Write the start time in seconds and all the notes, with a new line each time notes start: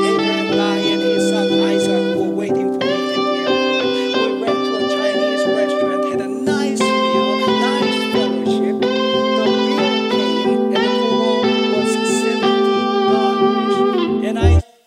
Already playing: G4
0.15 G3 D4 E4 A4
0.49 G3 D4 E4 B4
0.83 G3 D4 E4
1.15 G3 D4 E4
1.49 G3 D4 E4
1.82 G3 D4 E4
2.15 G3 D4 E4
2.49 C4 D4 G4
2.82 C4 D4 G4 D5
3.16 C4 D4 G4
3.47 C4 D4 G4 C5
3.81 C4 D4 G4 B4
4.14 C4 D4 G4 C5
4.47 C4 D4 G4 D5
4.79 C4 D4 G4
5.14 C4 D4 G4
5.45 C4 D4 G4
5.80 C4 D4 G4
6.13 C4 D4 G4
6.46 A3 C4 G4
6.79 A3 C4 G4 C5
7.13 A3 C4 G4
7.46 A3 C4 G4 B4
7.80 A3 C4 G4 A4
8.13 A3 C4 G4 B4
8.45 A3 C4 G4
8.79 A3 C4 G4 C5
9.13 A3 C4 G4
9.45 A3 C4 G4 B4
9.78 A3 C4 G4 A4
10.11 A3 C4 G4 B4
10.44 A3 B3 G4
10.76 A3 B3 G4 B4
11.10 A3 B3 G4
11.42 A3 B3 G4 A4
11.76 A3 B3 G4
12.08 A3 B3 G4
12.41 A3 B3 G4
12.75 A3 B3 G4
13.07 A3 B3 G4
13.40 A3 B3 G4
13.74 A3 B3 G4
14.08 A3 B3 G4
14.41 E1 E3 D4 E4 G4